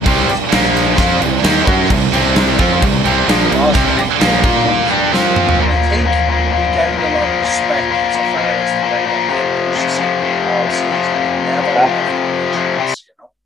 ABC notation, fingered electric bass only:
X:1
M:4/4
L:1/8
Q:1/4=130
K:Bblyd
V:1 name="Fingered electric bass" clef=bass
C,, z B,,,2 F,, C,, _E,, ^F,, | C,, C,,2 F,, C,, C,, B,,, C,, | C,, z B,,, B,, z4 | z8 |
z8 | z8 | z8 |]